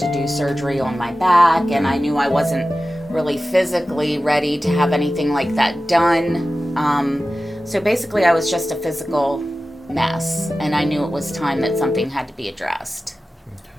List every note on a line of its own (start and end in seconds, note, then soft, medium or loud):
0.02 0.78 D3 medium
0.02 2.28 F5 medium
0.81 1.55 A3 soft
0.81 1.55 B3 soft
1.56 2.29 A3 soft
1.56 2.29 B3 soft
2.31 3.06 E3 soft
2.31 2.68 E5 medium
2.70 4.21 D5 medium
3.09 3.86 G#3 soft
3.09 3.86 B3 soft
3.87 4.60 G#3 soft
3.87 4.60 B3 soft
4.64 5.41 F3 soft
4.64 5.40 A4 medium
5.43 6.24 A3 soft
5.43 5.96 B4 medium
5.98 6.27 C5 medium
6.27 7.17 E3 medium
6.27 7.15 B3 soft
6.27 7.16 D4 soft
6.27 7.15 G#4 medium
7.19 8.11 A2 soft
7.19 8.10 G#4 medium
8.14 9.06 C4 soft
8.14 9.07 E4 soft
8.14 9.03 A4 soft
9.07 9.93 C4 soft
9.07 9.93 E4 soft
9.90 9.95 F#5 soft
9.96 12.04 E3 soft
9.96 10.48 E5 medium
10.37 11.16 G3 soft
10.50 10.76 D5 medium
10.77 11.57 E4 soft
10.77 11.29 C5 medium
11.17 11.95 G3 soft
11.31 11.56 B4 medium
11.56 12.04 E4 soft
11.56 12.04 A4 medium
11.96 12.04 G3 soft